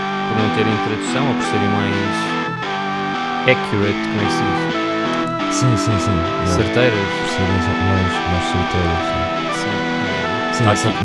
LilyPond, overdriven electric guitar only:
\new Staff \with { instrumentName = "Overdriven electric guitar" } { \clef bass \time 4/4 \key e \minor \tempo 4 = 174 <g, d g>4 <e, b, e>4 <g, d g>4 <e, b, e>4 | <e, b, e>4. <a, e a>4 <e, b, e>8 <e, b,>8 <g, d g>8~ | <g, d g>4 <e, b, e>4 <g, d g>4 <a, e a>4 | <e, b, e>4. <a, e a>4 <e, b, e>8 <e, b,>8 <g, d g>8~ |
<g, d g>4 <e, b, e>4 <g, d g>4 <a, e a>4 | <e, b, e g b e'>8 <e g b e'>8 <e, b, e g b e'>8 <e g b e'>4. <e g b e'>8 <e g b e'>8 | <e, b, e g b e'>8 <e g b e'>8 <e, b, e g b e'>8 <e g b e'>4. <e g b e'>8 <e g b e'>8 | <e, b, e g b e'>8 <e g b e'>8 <e, b, e g b e'>8 <e g b e'>4. <e g b e'>8 <e g b e'>8 | }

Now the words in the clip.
por não terem tradução ou por serem mais accurate, como é que se diz? Sim, sim, sim. Yeah. Certeiras. Por serem mais, mais certeiras. Sim, Sim. eh, sim Tá nessa, aqui.